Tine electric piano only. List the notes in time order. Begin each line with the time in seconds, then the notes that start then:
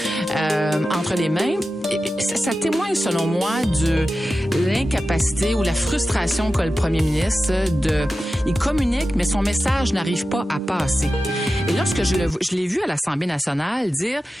0.05 G#3 D#4 C5
0.72 G#3 D#4 C5
0.83 G#3 D#4 C5
1.16 G#3 D#4 C5
1.84 G3 D4 A#4
2.62 G3 D4 G4
2.96 G3 D4 A#4
3.63 C3 G3 D#4
4.30 C3 G3 A#3
4.41 C3 G3 D#4
4.75 C3 G3 D4
5.42 A#3 F4 D5
6.20 A#3 F4 D5
6.54 A#3 F4 D5
7.21 G#3 D#4 C5
7.88 G#3 D#4 C5
7.99 G#3 D#4 C5
8.33 G#3 D#4 C5
9.00 G3 D4 A#4
9.78 G3 D4 G4
10.12 G3 D4 A#4
10.79 C3 G3 D#4
11.46 C3 G3 A#3
11.58 C3 G3 D#4
11.91 C3 G3 D4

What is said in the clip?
euh, entre les mains. Ça, témoigne, selon moi, de l'incapacité ou la frustration qu'a le premier ministre de, il communique, mais son message n'arrive pas à passer. Et lorsque je l'ai vu à l'Assemblée nationale dire,